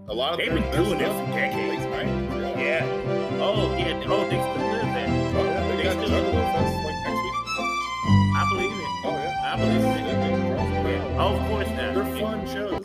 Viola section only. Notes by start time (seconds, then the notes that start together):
0.49 G3 E4
0.75 G3 E4
1.01 G3 E4
1.27 G3 E4
1.52 G3 E4
1.77 G3 E4
2.03 G3 F4
2.29 G3 F4
2.54 G3 F4
2.79 G3 F4
3.05 G3 F4
3.30 G3 F4
3.55 G3 E4
3.80 G3 E4
4.06 G3 E4
4.31 G3 E4
4.57 G3 E4
4.82 G3 E4
5.08 G3 E4
5.33 G3 E4
5.59 G3 E4
5.84 G3 E4
6.09 G3 E4
6.33 G3 E4
7.08 A3 C4
7.57 A3 C4
8.56 G3 B3
9.05 G3 B3
9.56 E3 C4
10.07 E3 C4
10.33 F3
10.58 G3 D4
11.11 G3 C4
11.64 A3
11.78 B3
11.90 C4
12.17 A3
12.31 B3
12.43 C4
12.70 C4 E4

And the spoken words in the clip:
A lot of They've been doing it for decades, Late nineties, yeah. Yeah. Oh yeah. Oh, they still live there. Oh yeah, they, They got Juggalo Fest like next weekend. I believe it. Oh yeah, I believe It's- it. I mean, it draws a Yeah. crowd. Oh, of course not. They're Yeah. fun shows.